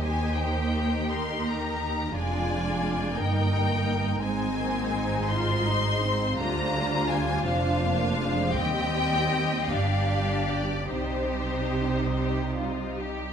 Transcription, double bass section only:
X:1
M:6/8
L:1/16
Q:3/8=55
K:Cm
V:1 name="Double bass section" clef=bass
E,,12 | F,,,6 G,,,6 | A,,,12 | D,,6 F,,,6 |
E,,6 G,,,6 | C,,8- C,,3 z |]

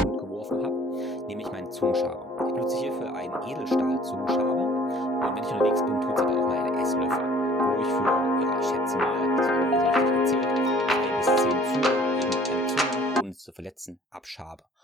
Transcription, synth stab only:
X:1
M:4/4
L:1/16
Q:"Swing 16ths" 1/4=127
K:Fm
V:1 name="Synth stab"
[CF] z3 [CFAc]8- [CFAc]3 [CFAc] | [CFAc] z3 [CFAc]8- [CFAc]3 [CFAc] | [CFAc] z3 [CFAc]8- [CFAc]3 [CFAc] | [CFAc] z3 [CFAc]8- [CFAc]3 z |
[CFAc] z3 [CFAc]8- [CFAc]3 [CFAc] | [CFAc] z3 [CFAc]8- [CFAc]3 [CFAc] | [CFAc] z3 [CFAc]8- [CFAc]3 [CFAc] |]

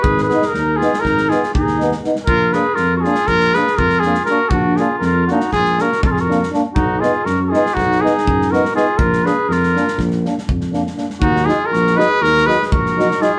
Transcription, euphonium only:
X:1
M:9/8
L:1/8
Q:3/8=81
K:none
V:1 name="Euphonium"
z _E z E z E z E E | z D z D z D z D D | z D z D z D z D D | z ^D z D z D z D D |
z D z D z D z D D | z _E z E z E z E E |]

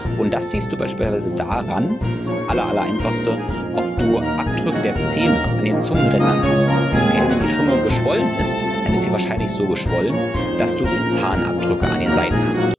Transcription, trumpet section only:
X:1
M:2/4
L:1/16
Q:1/4=122
K:Bbm
V:1 name="Trumpet section"
=A8- | =A4 A3 c | B2 d2 c4 | B3 A B2 F2 |
G2 B2 A2 G2 | B2 B2 z4 | f2 e2 d2 B2 | A3 G B2 c2 |
=A8- | =A4 A3 c | B2 d2 c4 | B3 A B2 F2 |
G2 B2 A2 G2 |]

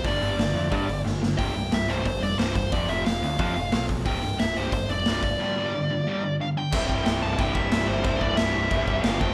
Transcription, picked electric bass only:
X:1
M:4/4
L:1/8
Q:1/4=180
K:Gmix
V:1 name="Picked electric bass" clef=bass
G,,, G,,, G,,, F,, G,, G,,, G,,,2 | C,,, C,,, C,,, C,,, G,,, F,,, C,,, C,,, | F,,, F,,, F,,, D,, F,, F,,, B,,,2 | C,,, C,,, C,,, C,,, G,,, F,,, C,,, C,,, |
z8 | [K:C] C,,, C,,, C,,, C,,, C,,, C,,, C,,, G,,, | C,,, C,,, C,,, C,,, C,,, C,,, G,,, F,,, |]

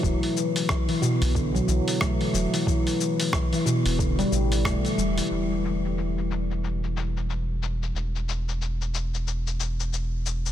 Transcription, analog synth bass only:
X:1
M:4/4
L:1/16
Q:"Swing 16ths" 1/4=91
K:Ador
V:1 name="Analog synth bass" clef=bass
E,,, z6 B,,,2 z B,,, z3 E,,, z | z6 z E,,,2 z A,,,2 E,,, z E,,, z | E,,,16 | E,,,16 |]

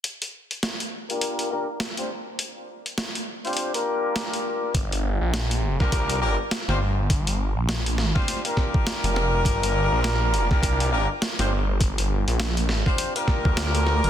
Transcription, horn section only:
X:1
M:4/4
L:1/16
Q:"Swing 16ths" 1/4=102
K:Gm
V:1 name="Horn section"
z6 z [B,DFGB]3 [B,DFGB] z2 [CDFGc] z2 | z6 z [CDFGc]2 [B,DFGB]6- [B,DFGB] | z6 z [B,DFGB]3 [B,DFGB] z2 [CDFGc] z2 | z6 z [CDFGc]2 [B,DFGB]6- [B,DFGB]- |
[B,DFGB]6- [B,DFGB] [B,DFGB]3 [B,DFGB] z2 [CDFGc] z2 | z6 z [CDFGc]2 [B,DFGB]6- [B,DFGB] |]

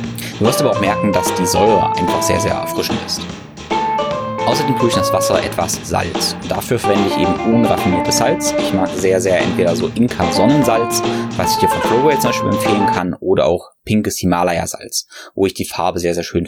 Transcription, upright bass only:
X:1
M:4/4
L:1/8
Q:"Swing" 1/4=147
K:Dm
V:1 name="Upright bass" clef=bass
B,,, B,,, B,,, B,,, F,, F,, G,, B,,, | A,,, A,,, A,,, A,,, E,, E,, F,, F,, | D,, D,, D,, D,, A,, A,, B,, G,,, | A,,, A,,, A,,, A,,, E,, E,, F,, F,, |
D,, D,, D,, D,, A,, A,, B,, B,, | D,, D,, D,, D,, A,, A,, B,, B,, | D,, D,, D,, D,, A,, A,, B,, B,, | D,, D,, D,, D,, A,, A,, B,, C,, |]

